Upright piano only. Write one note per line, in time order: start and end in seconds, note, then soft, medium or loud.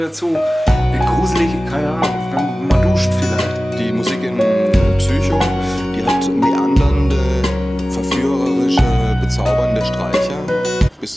0.35 0.69 D#5 medium
0.68 1.03 F#5 medium
1.00 1.65 G#5 medium
2.02 2.35 F#5 medium
2.37 2.45 F#5 medium
2.70 4.44 D#5 medium
4.39 5.36 C#5 medium
5.32 5.40 G#5 medium
5.40 6.10 F#5 medium
6.07 6.15 G#5 medium
6.42 8.41 A#5 medium
8.77 9.47 F#5 medium
9.46 10.15 D#5 medium
10.14 10.21 C#5 medium
10.48 10.89 B4 medium